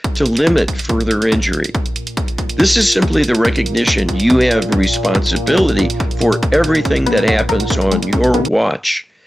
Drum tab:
HH |xxxxxxxxxxxxxxxx|xxxxxxxxxxxxxxxx|xxxxxxxxxxxxxxxx|xxxxxxxxxxxxxxxx|
BD |o---o-o-o---o---|o---o-o-o---o---|o---o-o-o---o---|o---o-o-o---o---|

HH |xxxxxxxxxxxxxxxx|
BD |o---o-o-o---o---|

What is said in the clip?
to limit further injury. This is simply the recognition you have responsibility for everything that happens on your watch,